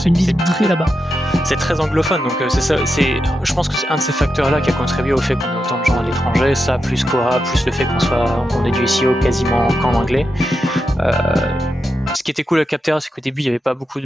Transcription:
Already playing: F1
0.15 C2, closed hi-hat
0.39 C4 F4 A4 C5, closed hi-hat
0.62 C4 F4 A4 C5, closed hi-hat
0.84 F1 D5, kick, closed hi-hat
0.90 D#5
1.11 C4 D#4 G4 D5, closed hi-hat
1.34 F1 C4 D#4 G4 D5, snare, closed hi-hat
1.57 closed hi-hat
1.81 G1 F5, closed hi-hat
1.96 D#5
2.05 C4 D#4 G4 D5 F5, closed hi-hat
2.19 C5
2.29 C4 D#4 G4 D5, closed hi-hat
2.53 F1 G4, kick, closed hi-hat
2.77 C4 D#4 G4 D5, closed hi-hat
3.01 F1 C4 D#4 G4 D5, snare, closed hi-hat
3.25 kick, closed hi-hat
3.49 G1, snare, closed hi-hat
3.73 C4 D#4 G4 D5, closed hi-hat
3.97 C4 D#4 G4 D5, snare, closed hi-hat
4.17 F1 C3 D5, kick, closed hi-hat
4.22 D#5
4.44 C4 F4 A4 C5, closed hi-hat
4.68 F1 C4 F4 A4 C5, snare, closed hi-hat
4.82 F3
4.93 closed hi-hat
5.17 C2 F5, snare, closed hi-hat
5.31 D#5
5.40 C4 F4 A4 C5 F5, closed hi-hat
5.44 F3
5.57 C5
5.64 C4 F4 A4 C5, closed hi-hat
5.88 F1 A3, kick, closed hi-hat
5.92 F4
6.07 F2
6.12 C4 F4 A4 C5, snare, closed hi-hat
6.35 F1 C4 F4 A4 C5, snare, closed hi-hat
6.60 closed hi-hat
6.67 C3
6.83 C2, closed hi-hat
7.05 C4 F4 A4 C5 E5, snare, closed hi-hat
7.09 F5
7.25 F3 D#5
7.30 C4 F4 A4 C5, closed hi-hat
7.41 C5
7.55 F1 A#4, kick, closed hi-hat
7.72 G#4
7.78 C4 D#4 G4 D5, snare, closed hi-hat
7.89 F3 F4
8.02 F1 C4 D#4 G4 D5, snare, closed hi-hat
8.21 C4
8.26 snare, closed hi-hat
8.36 A#3
8.49 G1 F2 G#3, closed hi-hat
8.69 G3
8.73 C4 D#4 G4 D5, closed hi-hat
8.98 C4 D#4 G4 D5, closed hi-hat
9.10 C3
9.21 F1, kick, closed hi-hat
9.45 C4 D#4 G4 D5, closed hi-hat
9.69 F1 F3 C4 D#4 G4 D5, snare, closed hi-hat
9.93 kick, closed hi-hat
10.17 G1, high tom
10.34 F3
10.40 C4 D#4 G4 D5, snare
10.52 snare
10.63 C4 D#4 G4 D5, snare
10.76 snare
10.88 F1, kick, closed hi-hat
10.95 F2
11.12 C4 F4 A4 C5, closed hi-hat
11.35 F1 C4 F4 A4 C5, snare, closed hi-hat
11.54 C3
11.60 closed hi-hat
11.84 C2, closed hi-hat
12.06 C4 F4 A4 C5 E5, closed hi-hat
12.10 F5

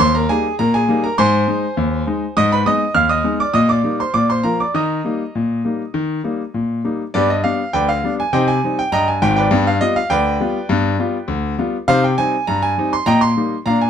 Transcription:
0.00 D#2 C5 C6
0.15 A#4 A#5
0.29 G3 A#3 D#4 G#4 G#5
0.59 A#2 A#4 A#5
0.74 G#4 G#5
0.88 G3 A#3 D#4
1.04 A#4 A#5
1.18 G#2 C5 G#5 C6
1.48 G#3 D#4
1.77 D#2
2.07 G#3 D#4
2.37 G#2 D#5 D#6
2.52 B4 B5
2.66 G#3 B3 D#4 D#5 D#6
2.95 D#2 F5 F6
3.09 D#5 D#6
3.24 G#3 B3 D#4
3.40 D5 D6
3.54 A#2 D#5 D#6
3.69 D5 D6
3.84 G3 A#3 D#4
4.00 C5 C6
4.14 A#2 D5 D6
4.30 C5 C6
4.43 F3 A#3 F4 A#4 A#5
4.60 D5 D6
4.74 D#3 D#5 A#5 D#6
5.05 G3 A#3 D#4
5.35 A#2
5.65 G3 A#3 D#4
5.94 D#3
6.24 G3 A#3 D#4
6.54 A#2
6.84 G3 A#3 D#4
7.14 G2 B3 G4 B4 D5
7.30 D#5
7.44 G3 B3 D4 F5
7.73 D2 B4 D5 G5
7.89 F5
8.04 G3 B3 D4
8.20 G#5
8.33 C3 D#4 C5 D#5 G5
8.48 G#5
8.64 G3 C4 D#4
8.79 G5
8.92 G2 D#5 G5 A#5
9.08 G#5
9.22 G#1 G#2 G5
9.36 B4 D5 G5
9.51 G2 B3
9.67 F5
9.81 G3 B3 F4 D#5
9.96 F5
10.10 D2 B4 D5 G5
10.40 G3 B3 F4
10.69 G2 B3
10.99 G3 B3 F4
11.28 D2
11.59 G3 B3 F4
11.88 C3 D#4 C5 F5
12.04 G5
12.18 G3 C4 D#4 G#5
12.47 G2 A#5
12.62 G#5
12.78 G3 C4 D#4
12.93 C6
13.06 A#2 D#5 G5 A#5
13.21 C6
13.37 G3 A#3 D#4
13.66 A#2 D4 D5 F5 A#5
13.81 G#5

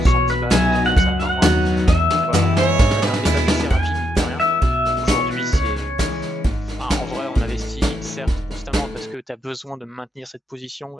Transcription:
0.05 B1 B2 C#5, kick, snare
0.28 B4, snare
0.50 C2 F#3 B3 D#4 F#4 G#4 B4 E5 G#5, snare, hi-hat pedal
0.73 F#4 D#5, snare
0.85 F#5, snare
0.96 C#2 F#2 F#5, kick, snare
1.19 F#5, snare
1.42 D#2 F#3 B3 D#4 F#4, snare, hi-hat pedal
1.65 snare
1.77 snare
1.87 E2 E5, kick, snare
2.10 E2, snare
2.33 F#2 E3 G#3 B3 E4 F#4 B4 E5, snare, hi-hat pedal
2.57 G#4 C#5, snare
2.74 D#5
2.79 G#2 B2, kick, snare
2.91 snare
3.02 B4, snare
3.13 snare
3.25 D#2 G#3 B3 E4, snare, hi-hat pedal
3.37 snare
3.48 snare
3.59 snare
3.70 E2 G#5, kick, snare
3.82 snare
3.94 snare
4.15 E3 G#3 B3 E4, kick, snare, hi-hat pedal
4.24 F#5
4.39 E5, snare
4.62 B1 B2 E5, kick, snare
4.85 snare
4.97 snare
5.07 E3 G#3 B3 E4 C#5, kick, snare, hi-hat pedal
5.30 B4, snare
5.53 C#2 C#3 C#5, kick, snare
5.65 snare
5.76 snare
5.98 E3 G#3 C#4 E4, kick, snare, hi-hat pedal
6.22 snare
6.44 G#1 G#2, kick, snare
6.68 snare
6.79 snare
6.90 E3 G#3 C#4 E4, kick, snare, hi-hat pedal
7.12 C#4 E4, snare
7.35 A1 A2, kick, snare
7.48 snare
7.59 snare
7.81 E3 A3 C#4 E4, kick, snare, hi-hat pedal
8.05 snare
8.27 E1 G#2, kick, snare
8.50 snare
8.73 A2, kick, snare, hi-hat pedal
8.96 snare

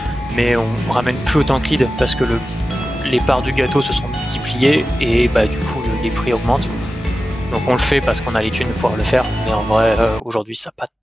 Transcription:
Already playing: F#3 A3 G#4 G#5
0.05 G#1 F#2 C#3 C#4, kick, closed hi-hat
0.28 A1 A2 E3 A3, closed hi-hat
0.54 A1 A2 E3 A3, closed hi-hat
0.77 A2 E3 A3, snare, closed hi-hat
0.90 C#2
1.02 E2 A2 E3 A3, snare
1.15 snare
1.26 D2 D3 F3 A3 D4 A5, kick, closed hi-hat
1.50 D3 A3, closed hi-hat
1.75 D3 A3 A4, snare, closed hi-hat
1.99 F2 D3 A3 D4 F#5, kick, closed hi-hat
2.22 A1 A2 E3 A3, closed hi-hat
2.47 A1 A2 E3 A3, closed hi-hat
2.60 kick
2.70 A2 E3 A3 E5, snare, closed hi-hat
2.83 C#2
2.95 C#2 A2 E3 A3, closed hi-hat
3.18 F#1 F#2 C#3 F#3 G#5, kick, closed hi-hat
3.44 F#2 C#3 A3, closed hi-hat
3.66 F#2 C#3 G#4 G#5, snare, closed hi-hat
3.91 A1 F#2 C#3 C#4, kick, closed hi-hat
4.14 A1 A2 E3 A3 F#5, closed hi-hat
4.39 A1 A2 E3 A3, closed hi-hat
4.63 A2 E3 A3 E5, snare, closed hi-hat
4.77 C#2
4.87 E2 A2 E3 A3, kick, closed hi-hat
5.12 D2 D3 F3 A3 D4 A4, kick, closed hi-hat
5.36 D3 A3 A4, closed hi-hat
5.60 D3 A3 A4, snare, closed hi-hat
5.84 A#1 D3 A3 D4 B4, kick, closed hi-hat
6.09 A1 A2 E3 A3, closed hi-hat
6.33 A1 A2 E3 A3, closed hi-hat
6.46 kick
6.57 A2 E3 A3, snare, closed hi-hat
6.70 C#2 A4
6.81 E2 A2 E3 A3, closed hi-hat
7.05 F#1 F#2 C#3 F#3 A4, kick, closed hi-hat
7.30 F#2 C#3 A3, closed hi-hat
7.54 F#2 C#3 G#4 A4, snare, closed hi-hat
7.78 D#2 F#2 C#3 C#4, kick, closed hi-hat
8.03 E1 E2 B2 E3 B4, closed hi-hat
8.27 E1 E2 B2 B3, closed hi-hat
8.51 E2 B2 E3, snare
8.64 G#1
8.75 E2 B2 B3, snare
8.89 snare
8.99 A1 A2 E3 A3 C#4 E4 A4, kick, crash
9.23 A2 E3 A3 C#4 E4 A4 F#5, closed hi-hat
9.37 E5
9.48 A2 E3 A3 C#4 E4 A4 C#5, kick, snare, closed hi-hat
9.60 A2 E5
9.72 A2 E3 A3 C#4 E4 A4 C#5, closed hi-hat
9.83 B4, snare
9.96 A1 A2 E3 A3 C#4 E4 A4, kick, closed hi-hat

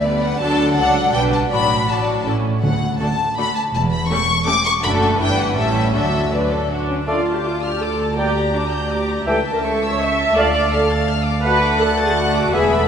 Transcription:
Already playing: D2 D3 D5
0.04 G3 B3 B4 D5
0.22 F#5
0.40 D2 D3 F#3 D4 A4 D5 A5
0.76 C#2 C#3 F#3 D4 A4 D5 F#5
1.13 B1 B2 G3 D4 B4 D5 G5
1.33 A5
1.51 A1 A2 F#3 D4 F#4 D5 B5
1.88 F#3 D4 F#4 D5 A5
2.25 A1 A2 A3 C#4 E4 A4
2.63 D2 D3 F#5
3.00 A3 D4 F#4 A4 A5
3.38 A3 D4 F#4 A4 B5
3.55 A5
3.73 E1 E2 A5
3.92 B5
4.10 A3 C#4 G4 A4 C#6
4.46 A3 C#4 G4 A4 D6
4.65 C#6
4.82 F#1 F#2 A3 D4 F#4 A4 B5
5.02 A5
5.18 G1 G2 E3 D4 E4 B4 G5
5.39 F#5
5.56 A1 A2 G3 C#4 E4 A4 E5
5.94 D2 D3 F#3 D4 F#4 A4 E5
6.31 F#3 D4 B4 D5
6.51 A4
6.70 D4 F#4
6.90 C#4
7.07 D2 A3 D4 F4 A4 D5 F5 A5
7.26 A5
7.33 G4
7.44 F4 D6
7.63 F6
7.69 G4
7.81 A4 D6
8.01 A5
8.17 G3 A#3 G4 D5 G5 A#5
8.38 A#5
8.54 D4 D6
8.72 G6
8.90 G4 D6
9.10 A#5
9.27 C#2 E3 A3 G4 A4 E5 G5 A5
9.46 A5
9.52 A#4
9.64 A4 C#6
9.83 E6
9.89 C#5
10.01 E5 C#6
10.19 A5
10.36 D2 A3 F4 D5 F5 A5
10.55 D6
10.72 A4 F6
10.91 A6
11.09 F6
11.26 D6
11.44 A3 F#4 B4 D5 F#5 A5
11.63 D6
11.80 A4 F#6
11.98 A6
12.05 G#4
12.17 F#4 F#6
12.36 D6
12.53 E1 E2 B3 E4 G#4 E5 G#5 B5
12.71 B5
12.78 A4

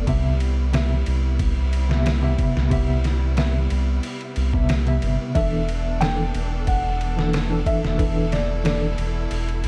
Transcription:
Already playing: B3
0.07 C2 C3 G3 B3 E4 E5, kick, ride
0.40 ride
0.73 C3 B3 E5, snare, ride
1.06 C2, ride
1.39 kick, ride
1.73 ride
1.89 C3 B3 E5, snare
2.06 snare, ride
2.22 C3 B3 E5
2.39 kick, ride
2.57 C2, snare
2.70 C3 B3 E5, kick, ride
3.04 snare, ride
3.37 C3 B3 E5, snare, ride
3.70 C2, ride
4.03 ride
4.21 ride
4.36 C2, ride
4.53 C3 B3 E5, kick
4.69 snare, ride
4.86 C3 B3 E5, ride
5.02 G1, ride
5.35 E1 E3 D4 A4 E5, kick, ride
5.69 ride
6.01 E3 D4 A4 G5, snare, ride
6.34 E1, ride
6.67 F#5, kick, ride
7.01 ride
7.16 E3 D4 A4, snare
7.33 snare, ride
7.50 E3 D4 A4
7.66 E5, kick, ride
7.84 E1, snare
7.98 E3 D4 E4 A4, kick, ride
8.32 D5, snare, ride
8.64 E3 D4 A4 D5, snare, ride
8.98 E1, ride
9.31 E1, ride
9.49 ride
9.64 E2, ride

